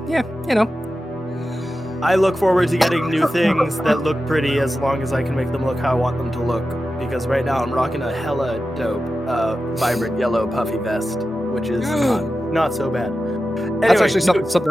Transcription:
0.00 14.69 E2 medium
0.00 14.69 B2 medium
0.00 14.69 E4 medium
0.00 14.69 G4 medium
0.00 14.69 B4 medium
0.00 14.69 D5 medium
2.59 4.54 B2 medium
4.55 10.46 B2 medium
9.96 14.69 A3 medium

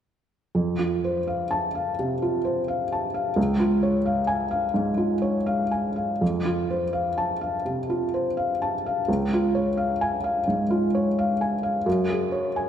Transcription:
0.55 1.95 F2 soft
0.79 1.18 F4 soft
1.04 1.43 C5 soft
1.27 1.66 F5 soft
1.51 1.89 A5 soft
1.75 2.13 F5 soft
1.99 2.37 C3 soft
2.22 2.60 F4 soft
2.45 2.82 C5 soft
2.68 3.05 F5 soft
2.92 3.28 A5 soft
3.14 3.37 F5 soft
3.36 4.71 C#2 soft
3.60 3.96 F4 soft
3.83 4.19 C#5 soft
4.06 4.43 F5 soft
4.27 4.65 G#5 medium
4.51 4.89 F5 soft
4.74 5.12 G#2 soft
4.97 5.37 F4 soft
5.22 5.61 C#5 soft
5.46 5.87 F5 soft
5.71 6.11 G#5 soft
5.96 6.21 F5 soft
6.21 7.60 F2 soft
6.45 6.83 F4 soft
6.70 7.08 C5 soft
6.93 7.31 F5 soft
7.18 7.55 A5 soft
7.41 7.79 F5 soft
7.66 8.03 C3 soft
7.90 8.27 F4 soft
8.14 8.51 C5 soft
8.37 8.75 F5 soft
8.62 8.99 A5 soft
8.86 9.09 F5 soft
9.08 10.44 C#2 soft
9.33 9.69 F4 soft
9.55 9.92 C#5 soft
9.77 10.15 F5 soft
10.01 10.39 G#5 medium
10.24 10.62 F5 soft
10.48 10.85 G#2 soft
10.70 11.08 F4 soft
10.95 11.31 C#5 soft
11.19 11.55 F5 soft
11.41 11.78 G#5 soft
11.63 11.86 F5 soft
11.86 12.69 F#2 medium
12.10 12.46 G#4 soft
12.32 12.69 C#5 soft
12.56 12.69 G#5 soft

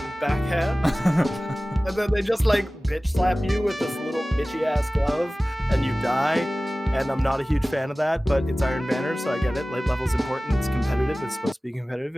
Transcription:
0.00 0.29 A4 medium
0.27 0.80 C2 medium
0.27 1.08 G3 medium
0.27 1.08 A3 medium
0.27 1.09 D4 medium
0.27 1.10 E4 medium
0.27 0.63 F#4 medium
0.27 kick medium
0.27 closed hi-hat medium
0.61 0.93 G4 medium
0.61 closed hi-hat medium
0.93 1.23 A4 medium
0.93 closed hi-hat medium
1.12 closed hi-hat soft
1.23 2.17 G3 medium
1.23 2.18 A3 medium
1.23 2.18 D4 medium
1.23 2.19 G4 medium
1.23 1.86 A4 medium
1.23 snare loud
1.23 closed hi-hat medium
1.56 closed hi-hat medium
1.76 kick medium
1.89 closed hi-hat medium
2.08 kick medium
2.21 closed hi-hat medium
2.40 2.50 C2 medium
2.40 kick medium
2.52 snare loud
2.52 closed hi-hat medium
2.85 kick medium
2.85 closed hi-hat medium
3.05 3.14 D2 medium
3.15 3.42 G1 medium
3.15 3.65 A3 medium
3.15 3.65 B3 medium
3.15 3.66 D4 medium
3.15 3.67 F#4 medium
3.15 kick loud
3.15 closed hi-hat medium
3.36 closed hi-hat soft
3.49 3.58 D5 loud
3.49 kick medium
3.49 closed hi-hat medium
3.67 4.10 D5 loud
3.67 closed hi-hat soft
3.79 4.73 A3 medium
3.79 4.73 B3 medium
3.79 4.74 D4 medium
3.79 4.75 F#4 medium
3.79 snare loud
3.79 closed hi-hat medium
4.12 4.47 C#5 loud
4.12 closed hi-hat medium
4.31 kick medium
4.44 5.11 A4 medium
4.44 closed hi-hat medium
4.76 kick medium
4.76 closed hi-hat medium
4.95 5.05 F#1 medium
4.95 kick medium
5.07 5.43 G4 medium
5.07 snare loud
5.07 closed hi-hat medium
5.40 7.96 A4 loud
5.40 kick medium
5.40 closed hi-hat medium
5.60 5.72 E1 medium
5.70 5.97 A1 loud
5.70 6.20 G3 medium
5.70 6.21 B3 medium
5.70 5.80 C#4 soft
5.70 6.22 E4 medium
5.70 kick loud
5.70 closed hi-hat medium
5.79 6.25 D4 medium
6.04 closed hi-hat medium
6.34 7.28 G3 medium
6.34 7.29 B3 medium
6.34 7.29 D4 medium
6.34 7.30 G4 medium
6.34 snare loud
6.34 closed hi-hat medium
6.67 closed hi-hat medium
6.87 kick medium
7.00 closed hi-hat medium
7.19 kick medium
7.32 closed hi-hat medium
7.50 7.61 G1 medium
7.50 kick medium
7.63 snare medium
7.63 closed hi-hat medium
7.95 closed hi-hat medium
8.15 8.25 A1 medium
8.26 8.53 D2 loud
8.26 8.76 F#3 medium
8.26 8.76 A3 medium
8.26 8.77 C#4 medium
8.26 8.78 E4 medium
8.26 kick loud
8.26 closed hi-hat medium
8.59 8.82 A4 medium
8.59 kick medium
8.59 closed hi-hat medium
8.81 9.26 B4 medium
8.90 9.83 F#3 medium
8.90 9.84 A3 medium
8.90 9.85 C#4 medium
8.90 9.00 E4 medium
8.90 snare loud
8.90 closed hi-hat medium
9.00 9.89 F#4 medium
9.22 9.52 C#5 loud
9.22 closed hi-hat medium
9.42 kick medium
9.50 9.58 A#4 medium
9.55 10.10 B4 loud
9.55 closed hi-hat medium
9.86 kick medium
9.86 closed hi-hat medium
10.06 10.16 C#2 medium
10.06 10.54 A4 medium
10.06 kick medium
10.18 snare loud
10.18 closed hi-hat medium
10.49 11.01 C2 medium
10.49 11.29 G3 medium
10.49 11.30 A3 medium
10.49 11.30 D4 medium
10.49 11.31 E4 medium
10.49 kick loud
10.49 closed hi-hat medium
10.53 10.86 F#4 medium
10.82 11.19 G4 medium
10.82 closed hi-hat medium
11.15 11.48 A4 medium
11.15 closed hi-hat medium
11.33 closed hi-hat soft
11.44 11.52 G3 medium
11.44 11.52 A3 medium
11.44 11.52 D4 medium
11.44 11.52 D#4 medium
11.44 11.52 A4 medium
11.44 snare loud
11.44 closed hi-hat medium

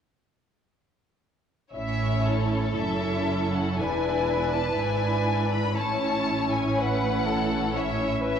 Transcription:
1.74 2.74 A1 soft
1.74 2.74 A2 soft
1.74 2.73 C#4 soft
1.74 2.73 E4 soft
1.74 2.74 C#5 soft
1.74 2.23 E5 soft
2.26 3.80 A4 soft
2.77 3.80 F#1 soft
2.77 3.80 F#2 soft
2.77 3.78 C#4 soft
2.77 3.78 E4 soft
2.77 3.55 E5 soft
3.54 3.80 F#5 soft
3.79 4.79 E1 soft
3.79 4.79 E2 soft
3.79 4.78 D4 soft
3.79 4.77 E4 soft
3.79 5.79 B4 soft
3.79 4.53 G#5 soft
4.55 4.80 A5 soft
4.78 5.76 G#1 soft
4.78 5.76 G#2 soft
4.78 5.76 D4 soft
4.78 5.76 E4 soft
4.78 5.53 G#5 soft
5.53 5.78 B5 soft
5.77 8.39 A1 soft
5.77 8.39 A2 soft
5.77 7.71 C#4 soft
5.77 7.72 E4 soft
5.77 6.76 C#5 soft
5.77 6.53 A5 medium
6.53 6.78 G#5 soft
6.78 7.27 B4 soft
6.78 7.75 F#5 medium
7.27 7.75 A4 soft
7.74 8.39 C#4 soft
7.74 8.39 E4 soft
7.74 8.23 C#5 soft
7.74 8.39 E5 medium
8.22 8.39 B4 soft

